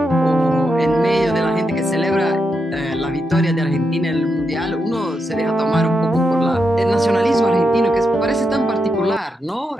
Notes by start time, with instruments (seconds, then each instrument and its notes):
Already playing: steel-string acoustic guitar C4
0.08 steel-string acoustic guitar E3, trombone C4
0.51 steel-string acoustic guitar C4
0.69 trombone A#3
0.90 steel-string acoustic guitar E4
1.28 trombone A3, steel-string acoustic guitar G4
1.69 trombone G3, steel-string acoustic guitar C4
2.11 steel-string acoustic guitar G4
2.52 steel-string acoustic guitar E4
2.92 steel-string acoustic guitar G4
3.31 steel-string acoustic guitar E3
3.73 steel-string acoustic guitar C4
4.13 steel-string acoustic guitar E4
4.53 steel-string acoustic guitar G4
4.93 steel-string acoustic guitar C4
5.32 trombone A3, steel-string acoustic guitar G4
5.73 steel-string acoustic guitar E3
6.13 steel-string acoustic guitar F3, trombone C4
6.52 steel-string acoustic guitar G2, trombone A#3
6.94 steel-string acoustic guitar D4
7.34 steel-string acoustic guitar G4
7.73 steel-string acoustic guitar G4
8.13 trombone A3, steel-string acoustic guitar D4
8.54 steel-string acoustic guitar G4
8.94 trombone G3, steel-string acoustic guitar G4